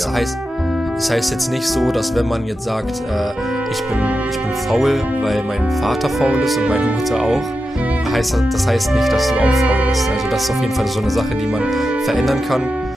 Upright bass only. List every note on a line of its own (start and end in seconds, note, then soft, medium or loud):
0.02 0.15 C2 medium
0.17 0.42 C2 medium
0.58 0.84 E2 medium
0.86 1.24 A2 medium
1.28 1.66 C3 medium
1.69 1.95 C2 medium
2.12 2.38 C2 medium
2.54 2.67 B1 medium
2.82 2.95 A1 medium
3.09 3.22 E2 medium
3.37 3.89 A1 medium
3.93 4.58 A1 medium
4.61 4.99 G1 medium
5.02 5.15 A2 medium
5.30 5.43 E2 medium
5.57 5.83 D2 medium
5.84 6.10 A1 medium
6.12 6.37 D2 medium
6.66 7.31 D2 medium
7.34 7.60 A1 medium
7.76 7.89 C3 medium
7.90 8.03 D2 medium
8.17 8.29 A1 medium
8.30 8.43 C2 medium
8.58 8.70 G2 medium
8.85 9.36 C2 medium
9.40 10.04 C2 medium
10.07 10.45 A1 medium
10.48 10.61 C3 medium
10.76 10.89 G2 medium
11.03 11.29 D2 loud
11.30 11.56 A1 medium
11.57 11.83 D2 medium
12.14 12.79 D2 medium
12.83 12.95 A1 medium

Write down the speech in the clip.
ja. heißt, Es heißt jetzt nicht so, dass wenn man jetzt sagt, äh, ich bin ich bin faul, weil mein Vater faul ist und meine Mutter auch, mhm. heißt das heißt nicht, dass du auch faul bist. Also das ist auf jeden Fall so eine Sache, die man verändern kann.